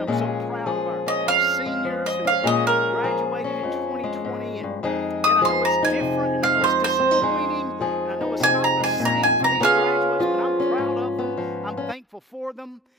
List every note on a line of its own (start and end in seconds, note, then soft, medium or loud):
0.00 0.66 F3 medium
0.07 1.26 A#2 medium
0.07 1.65 G#3 medium
0.07 1.06 C#4 medium
0.07 0.66 G#4 medium
0.66 1.84 F3 medium
0.66 2.45 G#4 medium
1.06 2.24 C#4 medium
1.06 1.26 D#5 medium
1.26 2.45 F2 medium
1.26 2.04 F5 medium
1.66 2.44 G#3 medium
1.85 3.03 F3 medium
2.06 2.24 D#5 medium
2.25 2.42 C#4 medium
2.25 2.45 F5 medium
2.43 3.63 A#2 medium
2.43 4.03 G#3 medium
2.43 3.43 C#4 medium
2.43 3.04 G#4 medium
2.43 2.65 D#5 medium
2.67 3.23 A#4 medium
3.04 4.88 F3 medium
3.04 4.85 G#4 medium
3.44 4.81 C#4 medium
3.63 4.23 F2 medium
4.04 4.83 G#3 medium
4.25 4.63 G#2 medium
4.63 4.83 G2 medium
4.83 7.20 F2 medium
4.83 6.42 G#3 medium
4.83 5.82 D#4 medium
4.83 5.42 G#4 medium
5.24 5.42 D#6 medium
5.41 6.61 F3 medium
5.41 7.23 G#4 medium
5.41 5.63 C6 medium
5.65 5.83 A#5 medium
5.83 6.99 D#4 medium
5.83 6.41 G#5 medium
6.01 6.61 C3 medium
6.43 7.21 G#3 medium
6.43 6.62 F5 medium
6.61 7.25 F3 medium
6.61 6.82 C5 medium
6.84 7.99 C5 loud
7.00 7.11 C4 medium
7.11 7.21 D#4 medium
7.21 9.60 F2 medium
7.21 8.79 G#3 medium
7.21 8.20 D#4 medium
7.21 7.81 G#4 medium
7.81 9.57 F3 medium
7.81 9.58 G#4 medium
8.21 9.58 D#4 medium
8.40 8.99 C3 medium
8.40 8.61 G#5 loud
8.64 8.81 A#5 medium
8.80 9.60 G#3 medium
8.80 9.01 G#5 medium
9.00 9.39 A#2 medium
9.05 9.22 A#5 medium
9.23 9.41 G#5 medium
9.40 9.60 C3 medium
9.44 9.61 A#5 medium
9.60 10.20 C#3 medium
9.60 11.17 B3 medium
9.60 10.59 C#4 medium
9.60 10.19 F4 medium
9.60 10.77 G#4 medium
9.65 10.78 F5 medium
10.19 11.36 F3 medium
10.19 11.93 F4 medium
10.60 11.76 C#4 medium
10.78 11.93 G#2 medium
11.19 11.93 B3 medium
11.37 11.93 F3 medium
11.77 11.93 C#4 medium